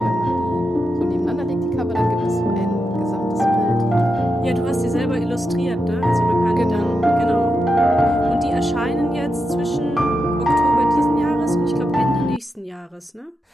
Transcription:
0.00 1.91 A#1 soft
0.00 1.97 A#5 medium
0.26 0.66 F2 soft
0.51 0.91 F3 soft
0.75 1.14 D4 soft
1.00 1.39 F4 soft
1.25 1.64 D4 soft
1.48 1.88 F3 soft
1.73 1.98 F2 soft
1.95 3.90 A#1 soft
1.95 3.43 A5 medium
2.21 2.61 A#2 soft
2.46 2.85 G3 soft
2.70 3.09 A#3 soft
2.94 3.34 D#4 soft
3.19 3.59 A#3 soft
3.40 3.83 G3 soft
3.40 3.92 G5 medium
3.68 3.94 A#2 soft
3.91 6.01 A#1 soft
3.91 6.04 F5 medium
4.17 4.59 F2 soft
4.43 4.84 F3 soft
4.68 5.10 A#3 soft
4.93 5.37 D4 soft
5.20 5.66 A#3 soft
5.47 5.93 F3 soft
5.78 6.21 F2 soft
6.02 7.99 A#1 soft
6.02 7.04 A#5 medium
6.32 6.71 F3 soft
6.56 6.95 F2 soft
6.80 7.19 A#3 soft
7.03 7.44 D4 soft
7.03 7.68 F5 medium
7.29 7.69 A#3 soft
7.53 7.93 F3 soft
7.67 7.77 G5 medium
7.77 8.03 F2 soft
7.77 7.86 F5 medium
7.83 7.94 D#5 medium
7.92 7.97 F5 medium
7.97 9.93 D2 soft
7.97 9.98 F5 medium
8.25 8.66 D3 soft
8.50 8.91 F3 soft
8.76 9.16 A#3 soft
8.98 9.39 D4 soft
9.25 9.65 A#3 soft
9.49 9.90 F3 medium
9.73 10.14 D3 soft
9.97 11.93 D2 soft
9.97 10.48 D6 medium
10.23 10.64 F3 soft
10.46 10.88 D3 soft
10.46 11.96 A#5 medium
10.72 11.13 A#3 medium
10.97 11.37 D4 soft
11.21 11.62 A#3 medium
11.48 11.88 F3 medium
11.73 11.98 D3 soft
11.94 12.36 C2 medium
11.94 12.36 A5 medium
12.21 12.36 C3 soft

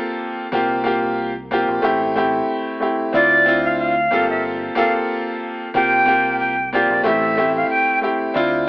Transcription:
0.00 0.45 A#3 loud
0.00 0.45 C4 medium
0.00 0.46 F4 loud
0.00 0.46 G4 medium
0.00 0.46 A4 loud
0.52 1.65 C2 loud
0.52 0.82 A#3 loud
0.52 0.83 C4 medium
0.52 0.84 F4 medium
0.52 0.84 G4 loud
0.84 1.31 A#3 loud
0.84 1.31 C4 medium
0.84 1.32 F4 medium
0.84 1.32 G4 loud
1.51 1.83 A#3 medium
1.51 1.81 C4 medium
1.51 1.84 F4 medium
1.51 1.83 G4 loud
1.69 1.82 A#1 medium
1.82 2.41 A1 loud
1.82 2.13 A3 loud
1.82 2.13 C4 medium
1.82 2.14 E4 medium
1.82 2.14 G4 loud
2.16 2.76 A3 medium
2.16 2.77 C4 medium
2.16 2.77 E4 medium
2.16 2.77 G4 loud
2.80 3.11 A3 medium
2.80 3.11 C4 medium
2.80 3.12 E4 medium
2.80 3.12 G4 medium
3.13 4.08 D2 loud
3.13 3.44 C4 medium
3.13 3.44 D4 medium
3.13 3.44 E4 medium
3.13 3.45 F4 loud
3.13 3.62 D5 loud
3.46 3.92 C4 loud
3.46 3.93 D4 medium
3.46 3.93 E4 medium
3.46 3.94 F4 loud
3.65 3.78 F5 medium
3.79 4.26 F5 medium
4.11 4.69 G1 loud
4.11 4.72 A#3 medium
4.11 4.72 C4 medium
4.11 4.72 F4 medium
4.11 4.73 G4 medium
4.11 4.73 A4 loud
4.30 4.43 E5 medium
4.75 5.67 A#3 loud
4.75 5.67 C4 medium
4.75 5.67 F4 medium
4.75 5.68 G4 medium
4.75 5.68 A4 loud
4.75 4.93 F5 medium
5.74 6.86 C2 loud
5.74 6.04 A#3 loud
5.74 6.05 C4 medium
5.74 6.05 F4 medium
5.74 6.06 G4 loud
5.74 6.36 G5 loud
6.06 6.53 A#3 loud
6.06 6.53 C4 medium
6.06 6.53 F4 medium
6.06 6.54 G4 loud
6.40 6.69 G5 medium
6.73 7.05 A#3 medium
6.73 7.03 C4 medium
6.73 7.06 F4 medium
6.73 7.05 G4 loud
6.73 7.02 D5 medium
6.90 7.03 A#1 medium
7.03 7.63 A1 loud
7.03 7.35 A3 loud
7.03 7.35 C4 medium
7.03 7.35 E4 medium
7.03 7.36 G4 loud
7.03 7.53 E5 loud
7.37 7.98 A3 medium
7.37 7.98 C4 medium
7.37 7.99 E4 medium
7.37 7.99 G4 loud
7.57 7.69 F5 medium
7.70 7.99 G5 loud
8.01 8.32 A3 medium
8.01 8.33 C4 medium
8.01 8.33 E4 medium
8.01 8.34 G4 loud
8.34 8.69 D2 loud
8.34 8.65 C4 medium
8.34 8.65 D4 medium
8.34 8.66 E4 medium
8.34 8.66 F4 loud

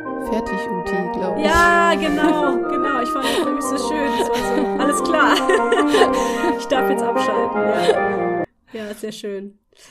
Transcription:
0.05 0.40 D#2 soft
0.05 0.27 C4 medium
0.05 0.11 C6 soft
0.25 0.84 A#3 soft
0.25 0.85 A#5 soft
0.46 0.61 G4 soft
0.46 0.61 D#5 soft
0.84 1.04 G3 medium
0.84 1.00 G4 soft
0.84 0.99 D#5 soft
0.84 1.04 G5 soft
1.03 1.22 A#3 medium
1.03 1.26 A#5 soft
1.23 1.58 A#2 soft
1.23 1.45 G#3 medium
1.23 1.45 G#5 medium
1.44 2.06 G3 medium
1.44 2.05 G5 soft
1.63 1.79 G#4 soft
1.63 1.78 D5 soft
2.03 2.43 F3 medium
2.03 2.19 G#4 soft
2.03 2.18 D5 soft
2.03 2.42 F5 soft
2.42 2.77 D#2 soft
2.42 2.66 F4 medium
2.42 2.48 F6 medium
2.64 3.23 D#4 medium
2.64 3.22 D#6 soft
2.84 2.99 G4 soft
2.84 2.98 D#5 soft
3.23 3.33 A#3 medium
3.23 3.39 G4 soft
3.23 3.38 D#5 soft
3.23 3.29 A#5 medium
3.43 3.63 D4 medium
3.43 3.62 D6 medium
3.62 3.96 G2 medium
3.62 3.83 C4 medium
3.62 3.70 C6 medium
3.81 4.42 A#3 medium
3.81 4.40 A#5 medium
4.02 4.17 A#4 soft
4.02 4.16 D#5 soft
4.41 4.79 G3 medium
4.41 4.55 A#4 soft
4.41 4.55 D#5 soft
4.41 4.81 G5 medium
4.79 5.13 F2 medium
4.79 4.88 D4 medium
4.79 5.01 D6 medium
4.99 5.19 C4 medium
4.99 5.17 C6 medium
5.18 5.38 D4 medium
5.18 5.33 A#4 soft
5.18 5.33 F5 soft
5.18 5.24 D6 medium
5.39 5.47 C4 medium
5.39 5.57 C6 medium
5.58 5.67 A#3 medium
5.58 5.73 A#4 medium
5.58 5.72 F5 medium
5.58 5.64 A#5 medium
5.77 5.98 D4 medium
5.77 5.83 D6 medium
5.95 6.29 G2 medium
5.95 6.16 C4 medium
5.95 6.15 C6 medium
6.16 6.54 A#3 medium
6.16 6.54 A#5 medium
6.36 6.50 A#4 medium
6.36 6.50 D#5 medium
6.75 6.97 G3 medium
6.75 6.90 A#4 medium
6.75 6.90 D#5 medium
6.75 6.96 G5 medium
6.94 7.14 A#3 medium
6.94 7.13 A#5 medium
7.14 7.49 G#2 medium
7.14 7.24 C4 medium
7.14 7.30 G#4 medium
7.14 7.30 D#5 medium
7.14 7.32 C6 medium
7.32 7.45 A#3 medium
7.32 7.38 A#5 medium
7.54 7.89 G#2 medium
7.54 7.76 G#3 medium
7.54 7.70 G#4 medium
7.54 7.70 F5 soft
7.54 7.60 G#5 medium
7.74 7.85 F3 medium
7.74 7.97 F5 medium
7.95 8.32 A#2 medium
7.95 8.20 G3 medium
7.95 8.12 G#4 medium
7.95 8.11 D5 medium
7.95 8.16 G5 medium
8.17 8.41 F3 medium
8.17 8.38 F5 medium
8.39 8.44 D#3 medium
8.39 8.44 D#5 medium

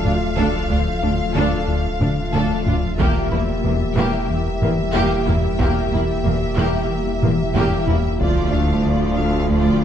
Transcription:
0.00 3.00 D1 medium
0.00 2.94 F3 medium
0.00 2.94 A3 medium
0.00 2.94 F4 medium
0.00 0.12 F4 medium
0.00 2.95 D5 medium
0.00 2.94 F5 medium
0.04 0.24 D2 medium
0.04 0.13 D2 soft
0.04 0.13 D2 medium
0.04 0.12 D4 soft
0.04 taiko low-mid soft
0.36 0.45 D2 medium
0.36 0.57 D2 medium
0.36 0.46 D2 medium
0.36 0.68 D4 medium
0.36 0.67 A4 medium
0.36 taiko medium
0.70 0.90 D2 medium
0.70 0.78 D2 soft
0.70 0.79 D2 soft
0.70 0.78 D4 medium
0.70 0.78 F4 soft
1.02 1.10 D2 medium
1.02 1.11 D2 soft
1.02 1.22 D2 medium
1.02 1.11 D4 soft
1.35 1.55 D2 medium
1.35 1.43 D2 medium
1.35 1.44 D2 medium
1.35 1.66 D4 medium
1.35 1.66 A4 medium
1.68 1.87 D2 medium
2.01 2.09 D2 medium
2.01 2.09 D2 soft
2.01 2.20 D3 medium
2.01 2.09 D4 medium
2.01 2.09 D4 soft
2.01 taiko low-mid medium
2.32 2.52 D2 medium
2.32 2.41 D2 medium
2.32 2.64 D4 medium
2.32 2.64 A4 medium
2.66 2.74 D2 soft
2.66 2.86 D2 medium
2.66 2.74 D2 soft
2.66 2.75 D4 medium
2.66 2.75 F4 medium
2.66 taiko low-mid medium
2.98 8.22 E1 medium
2.98 3.07 E1 medium
2.98 3.18 E2 medium
2.98 3.07 E2 medium
2.98 8.20 G3 medium
2.98 8.20 A#3 medium
2.98 8.16 A#3 medium
2.98 3.29 A#3 medium
2.98 8.20 E4 medium
2.98 8.20 G4 medium
2.98 3.29 G4 medium
2.98 8.16 E5 medium
2.98 8.20 E5 medium
2.98 taiko medium
3.31 3.39 E1 soft
3.31 3.40 E2 medium
3.31 3.51 E2 medium
3.31 3.40 A#3 medium
3.31 3.39 E4 medium
3.64 3.72 E1 medium
3.64 3.72 E2 medium
3.64 3.84 E2 medium
3.64 3.72 A#3 soft
3.64 3.73 A#3 soft
3.96 4.05 E1 medium
3.96 4.04 E2 medium
3.96 4.17 E2 medium
3.96 4.27 A#3 medium
3.96 4.26 G4 medium
4.29 4.49 E2 medium
4.62 4.70 E1 medium
4.62 4.70 E2 medium
4.62 4.81 E3 medium
4.62 4.70 A#3 medium
4.62 4.71 A#3 medium
4.62 taiko low-mid soft
4.94 5.03 E1 medium
4.94 5.03 E2 medium
4.94 5.14 E2 loud
4.94 5.24 A#3 medium
4.94 5.24 G4 medium
5.27 5.36 E1 medium
5.27 5.35 E2 medium
5.27 5.47 E2 medium
5.27 5.35 A#3 medium
5.27 5.35 E4 medium
5.27 taiko low-mid medium
5.59 5.68 E1 medium
5.59 5.67 E2 medium
5.59 5.80 E2 medium
5.59 5.90 A#3 medium
5.59 5.90 G4 medium
5.59 taiko medium
5.92 6.01 E1 medium
5.92 6.00 E2 medium
5.92 6.12 E2 medium
5.92 6.00 A#3 medium
5.92 6.01 E4 medium
6.24 6.33 E1 medium
6.24 6.33 E2 medium
6.24 6.45 E2 medium
6.24 6.32 A#3 medium
6.24 6.33 A#3 soft
6.57 6.65 E1 medium
6.57 6.66 E2 medium
6.57 6.77 E2 medium
6.57 6.87 A#3 medium
6.57 6.87 G4 medium
6.90 7.10 E2 medium
7.22 7.30 E1 medium
7.22 7.31 E2 medium
7.22 7.43 E3 medium
7.22 7.30 A#3 medium
7.22 7.31 A#3 medium
7.22 taiko low-mid medium
7.55 7.63 E1 medium
7.55 7.75 E2 medium
7.55 7.64 E2 medium
7.55 7.85 A#3 medium
7.55 7.85 G4 medium
7.55 taiko low-mid medium
7.87 7.95 E1 medium
7.87 7.96 E2 medium
7.87 8.08 E2 medium
7.87 7.96 A#3 medium
7.87 7.96 E4 medium
7.87 taiko low loud
8.19 9.84 D1 medium
8.19 9.84 D2 medium
8.19 8.40 D2 medium
8.19 9.84 F3 medium
8.19 8.51 F3 medium
8.19 9.84 A3 medium
8.19 8.50 F4 medium
8.19 9.84 F4 medium
8.19 8.51 D5 medium
8.19 9.84 D5 medium
8.19 taiko loud
8.53 8.73 D2 medium
8.53 8.86 A3 medium
8.53 8.85 D4 medium
8.53 8.85 F5 medium
8.85 9.05 D2 soft
8.85 9.18 F3 medium
8.85 9.18 F4 medium
8.85 9.18 D5 medium
9.17 9.38 D2 medium
9.17 9.51 A3 medium
9.17 9.50 D4 medium
9.17 9.50 F5 medium
9.49 9.70 D2 medium
9.49 9.81 F3 medium
9.49 9.80 F4 medium
9.49 9.81 D5 medium

